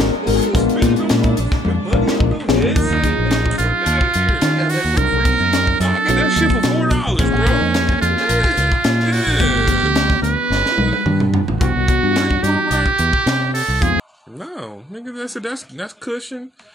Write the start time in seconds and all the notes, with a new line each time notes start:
Already playing: F#3 G#3 B3 D#4 F#4 A#4
0.00 G#1, snare
0.26 G#1 G#3 B3 D#4 F#4 A#4, open hi-hat
0.42 closed hi-hat
0.53 A#1 A#2 G#3 B3 D4 F4 A#4, kick, closed hi-hat
0.69 closed hi-hat
0.82 A#2, kick, snare, closed hi-hat
0.96 closed hi-hat
1.09 A#2, snare, closed hi-hat
1.23 kick, closed hi-hat
1.37 A#1, closed hi-hat
1.52 kick, snare
1.65 F2, high tom
1.92 A#1 G#3 B3 D4 F4 A#4, kick
2.08 muted fingered electric bass stroke, snare
2.20 A#1, kick
2.36 muted fingered electric bass stroke
2.47 A#1 G#3 B3 D4 F4 G#4, snare
2.62 floor tom
2.75 D#2 F#3 C#4 D#4 F4 A#4, kick, closed hi-hat
2.90 D#2
3.03 F#3 C#4 D#4 F4 G#4, kick, closed hi-hat
3.18 A#1
3.31 snare, closed hi-hat
3.46 kick
3.58 A#1 F4, closed hi-hat
3.86 D#2, closed hi-hat
4.01 kick
4.14 F#2, closed hi-hat
4.29 kick
4.41 D#3, snare, closed hi-hat
4.69 F#4, open hi-hat
4.84 D#2
4.96 C2 F#3 C4 D4 D#4 A#4, kick, closed hi-hat
5.12 C2
5.24 F#3 C4 D4 D#4 A#4, kick, closed hi-hat
5.40 F#2
5.53 snare, closed hi-hat
5.67 kick
5.80 F#2 A4, closed hi-hat
6.08 B1 F#3 B3 D#4 F4 A4, closed hi-hat
6.36 D#2, closed hi-hat
6.50 kick
6.63 B2, snare, closed hi-hat
6.90 kick, closed hi-hat
7.07 B1
7.18 A#1 F3 A#3 C4 C#4 G#4, kick, closed hi-hat
7.34 A#1
7.46 F3 A#3 C#4 A#4 C5, kick, closed hi-hat
7.61 F2
7.74 snare, closed hi-hat
7.89 kick
8.01 F2 F4, closed hi-hat
8.17 snare
8.29 A#1, closed hi-hat
8.44 kick
8.57 C#2, closed hi-hat
8.72 kick
8.84 A#2, snare, closed hi-hat
9.00 snare
9.12 F#4, open hi-hat
9.27 A#1
9.38 G1 F3 A3 B3 D4 G4, kick, closed hi-hat
9.54 G1
9.67 F3 A3 B3 D4 G4, kick, closed hi-hat
9.82 D2
9.95 snare, closed hi-hat
10.10 kick, snare
10.22 D2 B4, closed hi-hat
10.50 G1, snare
10.66 snare
10.78 B1, high tom
10.93 high tom
11.06 G2, mid tom
11.20 mid tom
11.34 floor tom
11.48 A1, floor tom
11.59 C2 E3 G3 B3 D4 F#4, kick, closed hi-hat
11.76 C2
11.88 E3 G3 B3 D4 F#4, kick, closed hi-hat
12.03 G2
12.16 snare, closed hi-hat
12.31 kick
12.43 G2 G4, closed hi-hat
12.71 C2, closed hi-hat
12.86 kick
12.98 E2, closed hi-hat
13.13 kick
13.26 C3, snare, closed hi-hat
13.54 A4, open hi-hat
13.68 C2
13.80 F2 F3 G#3 B3 D#4 F4 G#4, kick, closed hi-hat
13.96 F2